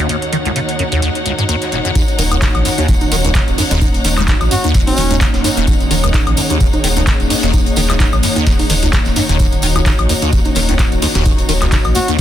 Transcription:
Already playing: D#2 D#3 D#4 F#4 C#5 F#5
0.09 D#2, closed hi-hat, tambourine
0.22 closed hi-hat
0.32 D#3, closed hi-hat, tambourine
0.45 C#2, snare, closed hi-hat
0.56 C#3, closed hi-hat, tambourine
0.69 closed hi-hat
0.79 F#2, closed hi-hat, tambourine
0.92 D#2, closed hi-hat
1.02 D#2, closed hi-hat, tambourine
1.15 closed hi-hat
1.25 C#2, closed hi-hat, tambourine
1.38 G#2, closed hi-hat
1.49 D#2, closed hi-hat, tambourine
1.62 snare, closed hi-hat
1.71 D#1, snare, closed hi-hat, tambourine
1.85 F#2, snare, closed hi-hat
1.95 D#2 D#3 A#3 C#4 F#4, kick, closed hi-hat, tambourine, high conga
2.08 closed hi-hat, tambourine
2.18 D#1 D#3, open hi-hat, tambourine, high conga
2.31 C#2, closed hi-hat, tambourine, high woodblock
2.41 C#3, kick, snare, clap, closed hi-hat, tambourine, high conga
2.55 A#1, closed hi-hat, high woodblock
2.65 F#2, open hi-hat, tambourine
2.78 D#2, closed hi-hat, tambourine, high conga
2.88 D#1 D#2, kick, closed hi-hat, tambourine
3.01 closed hi-hat, tambourine, high conga
3.12 D#1 D#3, snare, open hi-hat, tambourine
3.24 C#2, closed hi-hat, tambourine, high conga
3.34 C#3, kick, snare, clap, closed hi-hat, tambourine
3.48 D#1, closed hi-hat, tambourine
3.58 F#2, open hi-hat, tambourine, high conga
3.71 D#1 D#2, snare, closed hi-hat, tambourine
3.81 kick, closed hi-hat, tambourine, high conga
3.94 closed hi-hat, tambourine
4.04 D#1 D#3, open hi-hat, tambourine, high conga
4.18 C#2, snare, clap, closed hi-hat, tambourine, high woodblock
4.28 C#3, kick, snare, clap, closed hi-hat, tambourine, high conga
4.41 A#1, closed hi-hat, tambourine, high woodblock
4.51 F#2 F#4, open hi-hat, tambourine
4.64 D#2, closed hi-hat, tambourine, high conga
4.74 D#1, kick, snare, closed hi-hat, tambourine
4.87 C#4, open hi-hat, tambourine, high conga
4.96 D#1 D#3, open hi-hat, tambourine
5.10 C#2, closed hi-hat, tambourine, high conga
5.21 C#3, kick, snare, clap, closed hi-hat, tambourine
5.34 D#1, snare, closed hi-hat, tambourine
5.44 F#2, snare, open hi-hat, tambourine, high conga
5.57 D#1 D#2, snare, closed hi-hat, tambourine
5.67 D#2 G#4, kick, closed hi-hat, tambourine, high conga
5.80 closed hi-hat, tambourine
5.91 D#1 D#3, open hi-hat, tambourine, high conga
6.04 C#2, closed hi-hat, tambourine, high woodblock
6.14 C#3, kick, snare, clap, closed hi-hat, tambourine, high conga
6.27 A#1, closed hi-hat, high woodblock
6.37 F#2, open hi-hat, tambourine
6.49 D#2, closed hi-hat, tambourine, high conga
6.60 D#1, kick, closed hi-hat, tambourine
6.73 closed hi-hat, tambourine, high conga
6.84 D#1 D#3, snare, open hi-hat, tambourine
6.97 C#2, closed hi-hat, tambourine, high conga
7.07 C#3, kick, snare, clap, closed hi-hat, tambourine
7.20 D#1, closed hi-hat, tambourine
7.30 F#2, open hi-hat, tambourine, high conga
7.43 D#1 D#2, snare, closed hi-hat, tambourine
7.53 D#2, kick, closed hi-hat, tambourine, high conga
7.66 closed hi-hat, tambourine
7.76 D#1 D#3, open hi-hat, tambourine, high conga
7.89 C#2, snare, clap, closed hi-hat, high woodblock
8.00 C#3, kick, snare, clap, closed hi-hat, tambourine, high conga
8.12 A#1, closed hi-hat, tambourine, high woodblock
8.23 F#2, open hi-hat, tambourine
8.36 D#2, closed hi-hat, tambourine, high conga
8.47 D#1, kick, snare, closed hi-hat, tambourine
8.59 open hi-hat, tambourine, high conga
8.69 D#1 D#3, open hi-hat, tambourine
8.83 C#2, closed hi-hat, tambourine, high conga
8.93 C#3, kick, snare, clap, closed hi-hat, tambourine
9.05 D#1, snare, closed hi-hat, tambourine
9.16 F#2, snare, open hi-hat, tambourine, high conga
9.29 D#1 D#2, snare, closed hi-hat, tambourine
9.39 D#2 F#4, kick, closed hi-hat, tambourine, high conga
9.52 closed hi-hat, tambourine
9.62 D#1 D#3, open hi-hat, tambourine, high conga
9.76 C#2, closed hi-hat, tambourine, high woodblock
9.86 C#3, kick, snare, clap, closed hi-hat, tambourine, high conga
9.98 A#1, closed hi-hat, high woodblock
10.09 D#2, open hi-hat, tambourine
10.22 D#2, closed hi-hat, tambourine, high conga
10.33 D#1 D#2, kick, closed hi-hat, tambourine
10.45 closed hi-hat, tambourine, high conga
10.55 D#1 D#3, snare, open hi-hat, tambourine
10.69 C#2, closed hi-hat, tambourine, high conga
10.79 C#3, kick, snare, clap, closed hi-hat, tambourine
10.92 D#1, closed hi-hat, tambourine
11.02 D#2, open hi-hat, tambourine, high conga
11.15 D#1 D#2, snare, closed hi-hat, tambourine
11.25 kick, closed hi-hat, tambourine, high conga
11.38 closed hi-hat, tambourine
11.49 D#1 D#3, open hi-hat, tambourine, high conga
11.61 C#2, snare, clap, closed hi-hat, tambourine, high woodblock
11.71 C#3, kick, snare, clap, closed hi-hat, tambourine, high conga
11.84 A#1, closed hi-hat, tambourine, high woodblock
11.95 D#2 F#4, open hi-hat, tambourine
12.08 D#2, closed hi-hat, tambourine, high conga

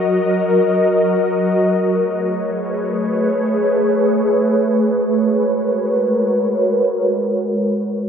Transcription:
Already playing: F#3 F#4 A#4 D#5
1.65 A3 G#4 B4 C#5
4.89 G#3 F#4 A#4 B4 C#5

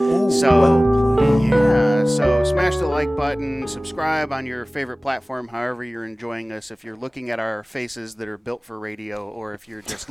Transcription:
Already playing: B3 G4
0.47 E2 B3 G4
0.85 A1
1.18 B1 D3 A3 C#4 A4
1.52 D4 B4
2.22 D2 F#4 D5
2.57 F#4 C#5
2.89 G#4 A4
2.95 C#4
3.18 C#2
3.29 A1
3.62 F1 G#3 C4 D#4 G4 G#4
4.00 F1
6.08 F1
6.43 G1

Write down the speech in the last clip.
Ooh, so well played. yeah, so smash the like button, subscribe on your favorite platform, however you're enjoying us. If you're looking at our faces that are built for radio, or if you're just